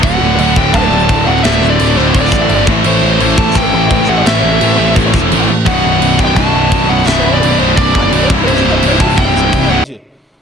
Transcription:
<<
  \new Staff \with { instrumentName = "Lead electric guitar" } { \time 4/4 \key d \mixolydian \tempo 4 = 171 fis''4. g''8 a''4. fis''8 | e''8. d''8. c''8 d''4. r8 | c''4 c''8 a''8 g''4. fis''8 | e''2 r2 |
fis''4. g''8 a''4. fis''8 | e''8. d''8. c''8 d''4. r8 | c''4. a''8 g''4. fis''8 | }
  \new Staff \with { instrumentName = "Overdriven electric guitar" } { \clef bass \time 4/4 \key d \mixolydian <d, a, d fis a d'>4. <d, a, d fis a d'>2~ <d, a, d fis a d'>8 | <d, a, d fis a d'>4. <d, a, d fis a d'>2 <a, e a c' e' a'>8~ | <a, e a c' e' a'>4 <a, e a c' e' a'>2~ <a, e a c' e' a'>8 <a, e a c' e' a'>8~ | <a, e a c' e' a'>4 <a, e a c' e' a'>2~ <a, e a c' e' a'>8 r8 |
<b,, fis, b, fis d'>4. <b,, fis, b, fis d'>2~ <b,, fis, b, fis d'>8 | <b,, fis, b, fis d'>4. <b,, fis, b, fis d'>2 <c, g, c e e'>8~ | <c, g, c e e'>4 <c, g, c e e'>2~ <c, g, c e e'>8 <c, g, c e e'>8 | }
  \new Staff \with { instrumentName = "Distorted electric guitar" } { \clef bass \time 4/4 \key d \mixolydian <d, a, d>4. <d, a, d>2~ <d, a, d>8 | <d, a, d>4. <d, a, d>2 <a, e a>8~ | <a, e a>4 <a, e a>2~ <a, e a>8 <a, e a>8~ | <a, e a>4 <a, e a>2~ <a, e a>8 r8 |
<b,, fis, b,>4. <b,, fis, b,>2~ <b,, fis, b,>8 | <b,, fis, b,>4. <b,, fis, b,>2 <c, g, c>8~ | <c, g, c>4 <c, g, c>2~ <c, g, c>8 <c, g, c>8 | }
  \new Staff \with { instrumentName = "Distorted electric guitar" } { \clef bass \time 4/4 \key d \mixolydian <d, a, d>2 <d, a, d>2 | <d, a, d>2 <d, a, d>4. <a, e a>8~ | <a, e a>4. <a, e a>2 <a, e a>8~ | <a, e a>4. <a, e a>2 r8 |
<b,, fis, b,>2 <b,, fis, b,>2 | <b,, fis, b,>2 <b,, fis, b,>4. <c, g, c>8~ | <c, g, c>4. <c, g, c>2 <c, g, c>8 | }
  \new Staff \with { instrumentName = "Picked electric bass" } { \clef bass \time 4/4 \key d \mixolydian d,,8 d,,8 d,,8 d,,8 d,,8 d,,8 d,,8 d,,8 | d,,8 d,,8 d,,8 d,,8 d,,8 a,,8 g,,8 a,,8 | a,,8 a,,8 a,,8 a,,8 a,,8 a,,8 a,,8 a,,8 | a,,8 a,,8 a,,8 a,,8 a,,8 e,,8 a,,8 a,,8 |
b,,,8 b,,,8 b,,,8 b,,,8 b,,,8 b,,,8 b,,,8 b,,,8 | b,,,8 b,,,8 b,,,8 b,,,8 b,,,8 fis,,8 b,,,8 c,,8 | c,,8 c,,8 c,,8 c,,8 c,,8 c,,8 c,,8 c,,8 | }
  \new DrumStaff \with { instrumentName = "Drums" } \drummode { \time 4/4 <cymc bd>4 cymc8 bd8 <cymc bd>4 <cymc bd>4 | <cymc sn>4 cymc4 <cymc bd>8 bd8 cymc8 bd8 | cymc4 cymc8 bd8 <cymc bd>4 <cymc bd>4 | <cymc sn>4 cymc4 <cymc bd>8 bd8 cymc4 |
<cymc bd>4 cymc8 bd8 <cymc bd>4 <cymc bd>4 | <cymc sn>4 cymc4 <cymc bd>8 bd8 cymc8 bd8 | cymc4 cymc8 bd8 <cymc bd>4 <cymc bd>4 | }
>>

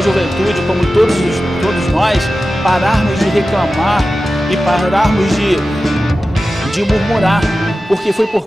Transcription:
<<
  \new Staff \with { instrumentName = "Lead electric guitar" } { \time 4/4 \key a \minor \tempo 4 = 114 c''8. c''8. a'4. c''4 | c''2 e''4 fis''4 | d''4 a'4 r2 | r8 a'16 c''8 d''16 e''16 g''8. a''4. | }
  \new Staff \with { instrumentName = "Overdriven electric guitar" } { \clef bass \time 4/4 \key a \minor <f, c f>2 <f, c f>8 <f, c f>4 r8 | <c g c'>2~ <c g c'>8 <c g c'>8 <c g c'>8 <d a d'>8~ | <d a d'>2 <d a d'>8 <d a d'>4 r8 | <a, e a>8 r8 <d a d'>8 <a, e>8 <a, e a>8 r4. | }
  \new Staff \with { instrumentName = "Distorted electric guitar" } { \clef bass \time 4/4 \key a \minor <f, c f>4. <f, c f>2 r8 | <c g c'>2 <c g c'>4. <d a d'>8~ | <d a d'>4. <d a d'>2 r8 | <a, e a>8 r8 <d a d'>8 <a, e>8 <a, e a>8 r4. | }
  \new Staff \with { instrumentName = "Overdriven electric guitar" } { \clef bass \time 4/4 \key a \minor <f, c f>2. <f, c f>8 r8 | <c g c'>2.~ <c g c'>8 <d a d'>8~ | <d a d'>2. <d a d'>8 r8 | <a, e a>8 r8 <d a d'>8 <a, e>8 <a, e a>8 r4. | }
  \new Staff \with { instrumentName = "Picked electric bass" } { \clef bass \time 4/4 \key a \minor f,,8 f,,8 f,,8 f,,8 d,8 f,,8 f,,8 d,8 | e,,8 e,,8 e,,8 e,,8 d,8 e,,8 e,,8 d,8 | d,8 d,8 d,8 d,8 c,8 d,8 d,8 g,,8 | a,,8 r8 d,8 a,,8 a,,8 r4. | }
  \new DrumStaff \with { instrumentName = "Drums" } \drummode { \time 4/4 r8 cymr16 sn16 cymr8 <bd cymr>8 <cymr sn>8 cymr8 cymr8 <bd cymr>8 | <bd cymr>8 cymr8 cymr8 <bd cymr>8 <cymr sn>8 cymr8 cymr8 <bd cymr>8 | cymr8 cymr16 sn16 cymr8 <bd cymr>8 <cymr sn>8 cymr8 sn16 tommh16 toml16 tomfh16 | <cymc bd>4 <cymc bd>4 <cymc bd sn>4 cymc4 | }
>>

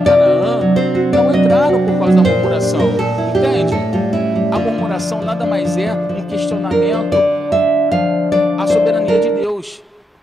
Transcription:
\new Staff \with { instrumentName = "Nylon-string guitar" } { \time 3/4 \key d \minor \tempo 4 = 78 << { d''4 c''8 d''16 ees''16 d''8 r8 | c''8. bes'16 a'8 g'8 a'16 f'16 e'8 | f'2 r8 bes'16 c''16 | d''8 e''8 f''8 d''8 c''8 bes'8 | } \\ { c16 fis'16 d'16 fis16 c'16 fis'16 d'16 fis16 c'16 fis'16 d'16 fis16 | bes,16 g'16 d'16 g16 bes,16 e'16 d'16 e16 a,16 g16 cis'16 g16 | d16 f16 d'16 f16 d'16 f16 d'16 f16 d'16 f16 d'16 f16 | d8 d'8 f8 d'8 e'8 d'8 | } >> }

